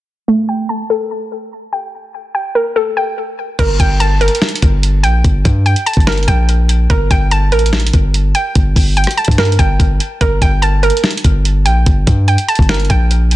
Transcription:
0.28 1.52 A3 medium
0.49 1.71 G5 medium
0.69 1.93 A5 medium
0.90 2.14 A4 medium
1.73 2.33 G5 medium
2.35 2.96 G5 medium
2.55 3.58 A#4 medium
2.76 3.59 A4 medium
2.97 3.59 G5 medium
3.59 3.79 G1 loud
3.59 4.20 A#4 loud
3.59 kick loud
3.59 closed hi-hat medium
3.59 crash loud
3.80 4.29 G1 loud
3.80 5.02 G5 medium
3.80 kick medium
3.80 closed hi-hat medium
4.00 5.24 A5 medium
4.00 closed hi-hat medium
4.21 5.45 A#4 medium
4.21 closed hi-hat soft
4.28 closed hi-hat medium
4.35 closed hi-hat medium
4.42 snare loud
4.42 closed hi-hat medium
4.49 closed hi-hat medium
4.55 closed hi-hat medium
4.62 5.05 G1 loud
4.62 kick medium
4.62 closed hi-hat medium
4.83 closed hi-hat medium
5.03 5.23 A#1 loud
5.03 5.65 G5 medium
5.03 closed hi-hat medium
5.24 5.44 G1 loud
5.24 kick loud
5.24 closed hi-hat medium
5.45 5.75 G2 loud
5.45 kick loud
5.45 closed hi-hat medium
5.66 6.26 G5 medium
5.66 closed hi-hat soft
5.76 closed hi-hat medium
5.86 6.90 A5 medium
5.86 closed hi-hat medium
5.93 6.27 G1 loud
5.93 kick medium
5.93 closed hi-hat medium
6.00 closed hi-hat soft
6.07 6.89 A#4 medium
6.07 snare loud
6.07 closed hi-hat medium
6.12 closed hi-hat medium
6.17 closed hi-hat soft
6.23 closed hi-hat soft
6.28 6.88 A#1 loud
6.28 6.90 G5 medium
6.28 kick medium
6.28 closed hi-hat medium
6.49 closed hi-hat medium
6.69 closed hi-hat medium
6.90 7.10 G1 loud
6.90 7.51 A#4 medium
6.90 kick loud
6.90 closed hi-hat medium
7.11 7.54 G1 loud
7.11 8.34 G5 medium
7.11 kick loud
7.11 closed hi-hat medium
7.31 8.56 A5 loud
7.31 closed hi-hat medium
7.52 7.91 A1 loud
7.52 8.76 A#4 loud
7.52 closed hi-hat soft
7.59 closed hi-hat medium
7.66 closed hi-hat medium
7.73 snare loud
7.73 closed hi-hat medium
7.80 closed hi-hat medium
7.87 closed hi-hat medium
7.93 8.33 G1 loud
7.93 kick medium
7.93 closed hi-hat medium
8.14 closed hi-hat medium
8.35 8.96 G5 medium
8.35 closed hi-hat medium
8.55 8.75 G1 loud
8.55 kick loud
8.55 closed hi-hat medium
8.76 9.06 G1 loud
8.76 kick loud
8.76 open hi-hat medium
8.97 9.58 G5 medium
8.97 closed hi-hat soft
9.04 cross-stick medium
9.04 closed hi-hat medium
9.11 closed hi-hat medium
9.17 10.21 A5 medium
9.17 closed hi-hat soft
9.25 9.58 G2 loud
9.25 kick medium
9.25 closed hi-hat medium
9.31 closed hi-hat medium
9.38 10.20 A#4 loud
9.38 cross-stick medium
9.38 snare loud
9.38 closed hi-hat soft
9.45 closed hi-hat medium
9.52 closed hi-hat medium
9.59 9.79 G1 loud
9.59 10.21 G5 medium
9.59 kick medium
9.59 closed hi-hat medium
9.80 10.00 G1 loud
9.80 kick loud
9.80 closed hi-hat medium
10.00 closed hi-hat medium
10.21 10.41 G1 loud
10.21 10.82 A#4 loud
10.21 kick loud
10.21 closed hi-hat medium
10.42 10.91 G1 loud
10.42 11.64 G5 medium
10.42 kick loud
10.42 closed hi-hat medium
10.62 11.86 A5 medium
10.62 closed hi-hat medium
10.83 12.07 A#4 loud
10.83 closed hi-hat soft
10.90 closed hi-hat medium
10.97 closed hi-hat medium
11.04 snare loud
11.04 closed hi-hat medium
11.11 closed hi-hat medium
11.17 closed hi-hat medium
11.24 11.67 G1 loud
11.24 kick medium
11.24 closed hi-hat medium
11.45 closed hi-hat medium
11.66 11.85 A#1 loud
11.66 12.27 G5 medium
11.66 closed hi-hat medium
11.86 12.06 G1 loud
11.86 kick loud
11.86 closed hi-hat medium
12.07 12.37 G2 loud
12.07 kick medium
12.07 closed hi-hat medium
12.28 12.89 G5 medium
12.28 closed hi-hat soft
12.38 closed hi-hat medium
12.48 13.36 A5 medium
12.48 closed hi-hat medium
12.55 12.89 G1 loud
12.55 kick medium
12.55 closed hi-hat medium
12.62 closed hi-hat soft
12.69 13.36 A#4 medium
12.69 snare loud
12.69 closed hi-hat medium
12.74 closed hi-hat medium
12.80 closed hi-hat soft
12.85 closed hi-hat soft
12.90 13.36 A#1 loud
12.90 13.36 G5 medium
12.90 kick medium
12.90 closed hi-hat medium
13.11 closed hi-hat medium
13.31 closed hi-hat medium

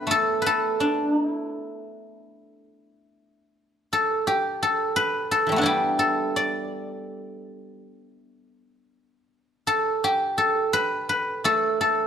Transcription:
0.00 2.32 B3 soft
0.00 0.80 D4 soft
0.00 0.80 E4 medium
0.00 1.68 G4 medium
0.00 0.10 A4 medium
0.00 0.41 B4 medium
0.07 2.19 A3 medium
0.11 0.46 A4 medium
0.42 2.47 B4 medium
0.46 2.66 A4 medium
0.80 1.12 D4 medium
1.12 1.31 D#4 medium
1.31 3.41 E4 medium
3.93 4.62 A4 medium
4.27 5.65 G4 medium
4.63 5.31 A4 medium
4.96 7.01 B4 medium
5.31 5.99 A4 medium
5.47 5.64 E3 soft
5.47 5.63 G3 soft
5.52 5.69 A3 soft
5.56 8.67 B3 medium
5.56 8.38 D4 medium
5.61 7.83 G3 soft
5.61 8.23 E4 medium
5.66 8.01 G4 medium
5.99 8.19 A4 medium
6.36 8.21 D5 medium
9.67 10.37 A4 medium
10.04 12.06 G4 medium
10.38 11.45 A4 medium
10.73 11.09 B4 medium
11.09 12.06 B4 medium
11.44 12.06 A3 soft
11.44 11.80 A4 medium
11.81 12.06 A4 medium

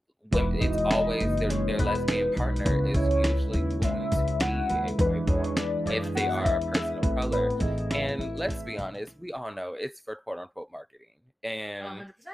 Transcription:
0.31 0.56 E1 loud
0.31 2.65 E3 medium
0.31 0.58 G#3 medium
0.31 0.58 D#4 medium
0.31 0.59 E4 medium
0.31 0.60 B4 medium
0.31 0.59 B4 medium
0.31 kick loud
0.31 closed hi-hat medium
0.60 1.08 E1 medium
0.60 1.62 G#3 medium
0.60 1.62 D#4 medium
0.60 1.20 D#4 medium
0.60 1.63 E4 medium
0.60 1.63 F#4 medium
0.60 1.52 D#5 loud
0.60 kick medium
0.60 closed hi-hat medium
0.78 closed hi-hat soft
0.91 1.78 B4 medium
0.91 snare loud
0.91 closed hi-hat medium
1.20 1.67 F#1 medium
1.20 2.07 D#4 medium
1.20 closed hi-hat medium
1.37 closed hi-hat soft
1.49 3.82 G#3 medium
1.49 1.79 C#5 loud
1.49 snare soft
1.49 closed hi-hat medium
1.78 2.26 E1 medium
1.78 2.36 B4 medium
1.78 2.33 B4 medium
1.78 kick medium
1.78 closed hi-hat medium
1.95 closed hi-hat soft
2.08 2.73 D#4 medium
2.08 snare loud
2.08 closed hi-hat medium
2.36 2.60 B1 medium
2.36 3.22 B4 medium
2.36 closed hi-hat medium
2.56 closed hi-hat medium
2.64 2.90 C#2 loud
2.64 4.98 C#3 medium
2.64 2.91 G#3 medium
2.64 2.91 C#4 medium
2.64 2.92 E4 medium
2.64 2.96 B4 loud
2.64 2.92 B4 medium
2.64 kick loud
2.64 closed hi-hat medium
2.94 3.42 C#2 medium
2.94 3.96 G#3 medium
2.94 3.96 C#4 medium
2.94 3.51 E4 medium
2.94 3.97 E4 medium
2.94 3.53 C#5 loud
2.94 3.97 C#5 medium
2.94 kick medium
2.94 closed hi-hat medium
3.11 closed hi-hat soft
3.23 4.11 B4 medium
3.23 snare loud
3.23 closed hi-hat medium
3.52 4.00 D#2 medium
3.52 4.40 E4 medium
3.52 closed hi-hat medium
3.70 closed hi-hat soft
3.82 5.06 G#3 medium
3.82 4.43 E5 loud
3.82 kick medium
3.82 snare soft
3.82 closed hi-hat medium
4.12 4.59 C#2 medium
4.12 4.69 B4 medium
4.12 kick medium
4.12 closed hi-hat medium
4.28 closed hi-hat medium
4.40 5.27 E4 medium
4.40 4.88 F#5 loud
4.40 snare loud
4.40 closed hi-hat medium
4.69 4.94 D#2 medium
4.69 5.57 B4 medium
4.69 closed hi-hat medium
4.88 closed hi-hat medium
4.98 5.23 E2 loud
4.98 8.49 E3 medium
4.98 5.24 G#3 medium
4.98 5.25 D4 medium
4.98 5.25 E4 medium
4.98 5.25 B4 medium
4.98 5.27 B4 medium
4.98 kick loud
4.98 closed hi-hat medium
5.27 5.74 E2 loud
5.27 6.28 G#3 medium
5.27 6.29 D4 medium
5.27 6.29 E4 medium
5.27 5.86 G#4 medium
5.27 6.30 B4 medium
5.27 5.59 C#5 medium
5.27 kick medium
5.27 closed hi-hat medium
5.44 closed hi-hat medium
5.57 6.45 B4 medium
5.57 5.86 D5 medium
5.57 snare loud
5.57 closed hi-hat medium
5.86 6.46 F#2 medium
5.86 6.72 G#4 medium
5.86 6.00 D5 medium
5.86 closed hi-hat medium
6.04 closed hi-hat soft
6.15 7.35 B3 medium
6.15 6.46 F#5 loud
6.15 snare soft
6.15 closed hi-hat medium
6.44 6.92 E2 medium
6.44 7.35 B4 medium
6.44 6.72 E5 medium
6.44 kick medium
6.44 closed hi-hat medium
6.62 closed hi-hat soft
6.73 7.10 G#4 medium
6.73 7.17 E5 medium
6.73 snare loud
6.73 closed hi-hat medium
7.01 7.50 A1 medium
7.01 7.32 A2 medium
7.01 7.53 A3 medium
7.01 7.54 C4 medium
7.01 7.54 E4 medium
7.01 7.55 B4 medium
7.01 kick loud
7.01 closed hi-hat medium
7.22 closed hi-hat medium
7.32 10.22 A2 medium
7.32 7.62 B4 medium
7.32 closed hi-hat medium
7.50 closed hi-hat soft
7.59 8.08 A1 medium
7.59 8.61 A3 medium
7.59 8.62 C4 medium
7.59 8.19 E4 medium
7.59 8.62 E4 medium
7.59 8.63 G#4 medium
7.59 7.90 D#5 medium
7.59 kick medium
7.59 closed hi-hat medium
7.78 closed hi-hat soft
7.90 8.77 B4 medium
7.90 8.04 E5 medium
7.90 snare loud
7.90 closed hi-hat medium
8.09 closed hi-hat soft
8.19 8.66 A1 medium
8.19 9.06 E4 medium
8.19 9.32 E5 loud
8.19 closed hi-hat medium
8.37 closed hi-hat soft
8.49 10.22 A3 medium
8.49 kick medium
8.49 snare soft
8.49 closed hi-hat loud
8.78 9.25 B1 medium
8.78 9.35 B4 medium
8.78 kick medium
8.78 closed hi-hat medium
8.95 closed hi-hat soft
9.07 10.22 E4 medium
9.07 snare loud
9.07 closed hi-hat medium
9.36 9.59 G#1 medium
9.36 10.22 B4 medium
9.36 closed hi-hat medium
9.54 closed hi-hat medium

